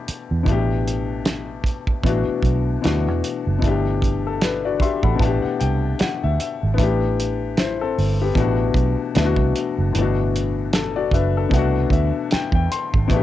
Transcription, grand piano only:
0.00 0.42 B2 medium
0.00 0.44 E3 medium
0.00 0.44 A3 medium
0.00 0.46 D4 medium
0.00 0.47 G4 medium
0.00 0.49 A4 soft
0.00 0.49 F#5 medium
0.43 2.00 B2 medium
0.43 2.01 E3 medium
0.43 2.02 A3 medium
0.49 2.03 D4 medium
0.49 2.04 G4 medium
2.04 2.80 B2 medium
2.04 2.82 E3 medium
2.04 2.83 A3 medium
2.04 2.83 D4 medium
2.08 2.84 F#4 medium
2.82 3.57 B2 medium
2.82 3.59 E3 medium
2.82 3.62 A3 medium
2.82 3.63 D4 medium
2.86 3.64 F#4 medium
3.59 5.14 B2 medium
3.59 5.16 E3 medium
3.63 5.18 A3 medium
3.63 4.02 D4 medium
3.67 4.04 G4 medium
4.27 4.42 A4 medium
4.43 4.64 D4 medium
4.43 4.64 B4 medium
4.65 4.81 F#4 medium
4.65 4.81 D5 medium
4.82 5.03 G4 medium
4.82 5.03 E5 medium
4.82 5.02 C6 medium
5.03 5.42 A4 soft
5.03 5.41 F#5 medium
5.03 5.19 B5 medium
5.15 6.73 B2 medium
5.15 6.74 E3 medium
5.20 6.75 A3 medium
5.20 6.76 D4 medium
5.20 5.41 A5 medium
5.25 6.77 G4 medium
5.42 5.58 F#5 medium
5.60 5.97 G5 medium
6.00 6.21 F#5 medium
6.23 6.38 E5 medium
6.40 6.76 E5 medium
6.74 8.32 E3 medium
6.74 8.20 B3 medium
6.78 8.33 A3 medium
6.78 7.57 D4 medium
6.83 7.58 G4 medium
7.59 7.80 E4 soft
7.59 7.80 C5 medium
7.81 8.19 C4 medium
7.81 8.18 A4 medium
8.22 8.58 B3 medium
8.22 8.58 G4 medium
8.35 9.14 B2 medium
8.35 9.14 E3 medium
8.35 9.16 A3 medium
8.35 9.16 D4 medium
8.40 9.17 F#4 medium
9.15 9.94 B2 medium
9.15 9.93 E3 medium
9.15 9.95 A3 medium
9.15 9.96 D4 medium
9.19 9.25 E4 medium
9.26 9.99 F#4 medium
9.93 10.01 A2 medium
9.93 11.49 E3 medium
9.97 11.48 B2 medium
9.97 11.50 A3 medium
9.97 10.74 D4 medium
10.02 10.75 F#4 medium
10.75 10.96 A4 medium
10.96 11.12 F#4 medium
10.96 11.12 D5 medium
11.13 11.35 D4 medium
11.13 11.35 B4 medium
11.13 11.50 E5 medium
11.37 11.74 A4 medium
11.49 13.05 B2 medium
11.49 13.06 E3 medium
11.53 13.07 A3 medium
11.53 13.09 D4 medium
11.53 11.90 F#5 medium
11.58 13.10 F#4 medium
11.92 12.29 E5 medium
12.32 12.53 G5 medium
12.55 12.70 G5 medium
12.72 13.08 C6 medium
13.08 13.23 B2 medium
13.08 13.23 E3 medium
13.12 13.23 A3 medium
13.12 13.23 D4 medium
13.12 13.23 G4 medium

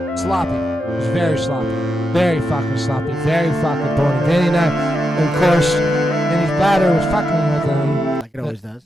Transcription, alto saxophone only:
0.00 0.44 F4 medium
0.45 0.82 F4 medium
0.83 1.18 F4 medium
1.19 1.92 F4 medium
1.95 2.67 F4 medium
2.69 3.06 F4 medium
3.08 6.13 F4 medium
6.11 8.21 E4 medium

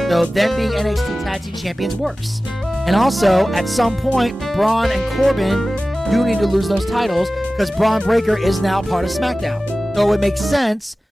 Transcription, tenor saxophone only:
0.00 0.22 C#4 medium
0.41 0.71 C4 medium
0.69 0.82 A#3 medium
0.80 0.96 G#3 medium
0.97 1.32 B3 medium
2.44 2.64 C4 medium
2.63 3.01 E4 medium
3.17 3.27 F4 medium
3.29 3.47 E4 medium
3.45 3.59 D4 medium
3.57 4.12 C4 medium
4.41 4.66 D4 medium
4.83 5.09 C4 medium
5.10 5.37 C4 medium
5.39 5.49 A3 medium
5.49 5.68 A#3 medium
5.66 5.79 C4 medium
5.77 5.97 D4 medium
5.95 6.51 E4 medium
10.53 10.58 C4 medium

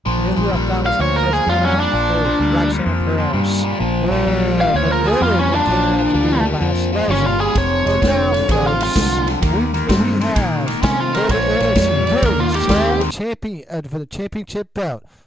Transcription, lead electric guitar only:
0.86 1.00 F5 medium
1.01 1.16 C#5 medium
1.16 1.33 A#4 medium
1.33 1.47 G#4 medium
1.49 1.63 F4 medium
1.65 1.79 C#4 medium
1.80 2.70 D4 medium
4.61 4.75 F5 medium
4.76 4.90 C#5 medium
4.92 5.06 A#4 medium
5.07 5.21 G#4 medium
5.23 5.37 F4 medium
5.39 5.53 C#4 medium
5.55 6.45 D4 medium
7.11 7.25 C#4 medium
7.26 7.40 F4 medium
7.41 7.56 G#4 medium
7.58 8.47 C#5 medium
8.52 8.65 G#4 medium
8.67 8.81 F4 medium
8.83 9.27 F4 medium
10.84 10.99 C#4 medium
11.00 11.14 F4 medium
11.15 11.29 A#4 medium
11.32 12.21 C#5 medium
12.26 12.39 A#4 medium
12.40 12.54 F4 medium
12.55 13.00 G4 medium

